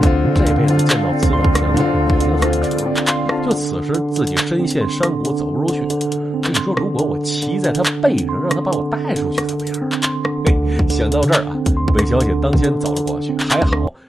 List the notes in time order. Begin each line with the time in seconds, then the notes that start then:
0.01 D2 D3 C4 A4 D5 F5, kick, closed hi-hat
0.06 F4
0.25 D3
0.33 D2 D3 C4, kick
0.39 F4
0.46 D3, closed hi-hat
0.57 D3
0.64 D3 C4
0.68 F4, closed hi-hat
0.79 closed hi-hat
0.90 clap, closed hi-hat
1.12 C4
1.23 D2, kick, closed hi-hat
1.33 C6
1.44 D2, kick
1.55 D3, cross-stick, closed hi-hat
1.74 D3 C4, closed hi-hat
1.80 F4
1.93 D2
2.07 D2 D3 C4, kick
2.13 F4
2.20 D3, closed hi-hat
2.39 D3 C4 C5, cross-stick, closed hi-hat
2.45 F4
2.53 closed hi-hat
2.63 D5, closed hi-hat
2.71 closed hi-hat
2.78 closed hi-hat
2.86 C4 D5
2.97 clap
3.07 F5 C6, clap, closed hi-hat
3.26 D3 C4 A5, cross-stick
3.32 F4
3.51 D3, closed hi-hat
3.94 D3, closed hi-hat
4.16 D3, closed hi-hat
4.27 closed hi-hat
4.38 clap, closed hi-hat
4.59 C4
4.70 closed hi-hat
4.81 C6
5.03 D3, cross-stick, closed hi-hat
5.25 D3, closed hi-hat
5.68 D3, closed hi-hat
5.90 D3, closed hi-hat
6.01 closed hi-hat
6.12 closed hi-hat
6.34 C4
6.44 clap
6.55 C6, clap, closed hi-hat
6.77 D3, cross-stick
6.99 D3, closed hi-hat
7.42 D3, closed hi-hat
7.63 D3, closed hi-hat
7.75 closed hi-hat
7.86 clap, closed hi-hat
8.07 C4
8.18 closed hi-hat
8.29 C6
8.51 D3, cross-stick, closed hi-hat
8.72 D3, closed hi-hat
9.16 D3, closed hi-hat
9.38 D3, cross-stick, closed hi-hat
9.49 closed hi-hat
9.60 closed hi-hat
9.67 closed hi-hat
9.74 closed hi-hat
9.82 C4
9.92 clap
10.03 C6, clap, closed hi-hat
10.25 D3, cross-stick
10.47 D2 D3, kick, closed hi-hat
10.79 D2, kick
10.90 D3, closed hi-hat
11.12 D3, closed hi-hat
11.23 D3, closed hi-hat
11.34 clap, closed hi-hat
11.55 C4
11.66 D2, kick, closed hi-hat
11.77 C6
11.88 D2, kick
11.99 D3, cross-stick, closed hi-hat
12.20 D3, closed hi-hat
12.53 D3, kick
12.64 D3, closed hi-hat
12.85 D3, closed hi-hat
12.97 closed hi-hat
13.07 closed hi-hat
13.29 C4
13.40 clap
13.51 C6, clap, closed hi-hat
13.62 D2, kick
13.72 D3, cross-stick
13.84 A2